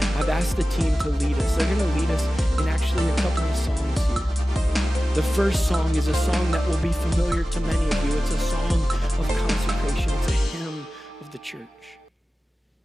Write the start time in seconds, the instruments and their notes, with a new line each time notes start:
Already playing: 808-style bass G1, supersaw synth F3 A#3 D4 G4 A4, ambient pad A#3 F5 G5 D6, synth pluck A4
0.02 snare, closed hi-hat, crash
0.21 grand piano C4 C5, closed hi-hat, high woodblock
0.41 closed hi-hat
0.51 grand piano C4 C5, kick
0.61 closed hi-hat
0.81 808-style bass C2, supersaw synth E3 A#3 C4 G4 A#4, grand piano E4 E5, synth pluck A#4, ambient pad E5 G5 C6, kick, closed hi-hat, crash
1.00 kick, closed hi-hat, high woodblock
1.20 closed hi-hat
1.40 808-style bass C2, supersaw synth E3 A#3 C4 G4 A4, grand piano E4 E5, synth pluck A4, kick, open hi-hat
1.60 snare, closed hi-hat, crash
1.79 grand piano D4 D5, closed hi-hat
1.99 closed hi-hat
2.09 grand piano D4 D5
2.19 closed hi-hat
2.38 808-style bass C2, supersaw synth E3 A#3 C4 G4 A#4, grand piano C4 C5, synth pluck A#4, kick, closed hi-hat, crash
2.58 closed hi-hat, high woodblock
2.78 closed hi-hat
2.98 808-style bass C2, supersaw synth E3 A#3 C4 G4 A4, grand piano D4 D5, synth pluck A4, open hi-hat
3.18 snare, closed hi-hat, crash
3.37 grand piano E4 E5, closed hi-hat, high woodblock
3.57 closed hi-hat
3.67 grand piano E4 E5, kick
3.77 closed hi-hat
3.96 808-style bass C2, supersaw synth A3 D#4 F4 G4 D5, grand piano D4 D5, ambient pad D#4 A4 D6, synth pluck D5, kick, closed hi-hat, crash
4.16 kick, closed hi-hat, high woodblock
4.36 closed hi-hat
4.56 808-style bass C2, supersaw synth A3 D#4 F4 G4 C5, grand piano D#4 D#5, synth pluck C5, kick, open hi-hat
4.75 snare, closed hi-hat, crash
4.95 grand piano C4 C5, closed hi-hat
5.15 closed hi-hat
5.25 grand piano C4 C5
5.35 closed hi-hat
5.54 808-style bass C2, supersaw synth A3 D#4 F4 G4, grand piano D#4 D#5, synth pluck D5, kick, closed hi-hat, crash
5.74 closed hi-hat, high woodblock
5.94 closed hi-hat
6.14 808-style bass C2, supersaw synth A3 D#4 F4 G4 C5, grand piano F4 F5, synth pluck C5, open hi-hat
6.33 snare, closed hi-hat, crash
6.53 grand piano D4 D5, closed hi-hat, high woodblock
6.73 closed hi-hat
6.83 grand piano D4 D5, kick
6.92 closed hi-hat
7.12 808-style bass D1, supersaw synth A3 D4 F4 C5 D5, grand piano D4 D5, ambient pad D5 F5 C6, synth pluck D5, kick, closed hi-hat, crash
7.32 kick, closed hi-hat, high woodblock
7.52 closed hi-hat
7.71 808-style bass D1, grand piano D4 D5, synth pluck D5, kick, open hi-hat
7.91 snare, closed hi-hat, crash
8.11 grand piano C4 C5, closed hi-hat
8.31 closed hi-hat
8.41 grand piano C4 C5
8.50 closed hi-hat
8.70 808-style bass F1, supersaw synth A3 D#4 F4 G4 D5, grand piano C4 C5, ambient pad D#4 A4 G5 D6, synth pluck D5, kick, closed hi-hat, crash
8.90 closed hi-hat, high woodblock
9.10 closed hi-hat
9.29 808-style bass F1, supersaw synth A3 D#4 F4 G4 C5, grand piano A3 A4, synth pluck C5, open hi-hat
9.49 snare, closed hi-hat, crash
9.69 grand piano F3 F4, snare, closed hi-hat, high woodblock
9.89 closed hi-hat
9.99 grand piano F3 F4, kick
10.08 808-style bass F1, supersaw synth A3 D#4 F4 G4 C5, synth pluck C5, closed hi-hat
10.28 supersaw synth F3 A#3 D4 G4 A#4, grand piano G4, synth pluck A#4, kick, crash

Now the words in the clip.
I've asked the team to lead us. They're going to lead us in actually a couple of songs here. The first song is a song that will be familiar to many of you. It's a song of consecration, it's a hymn of the church.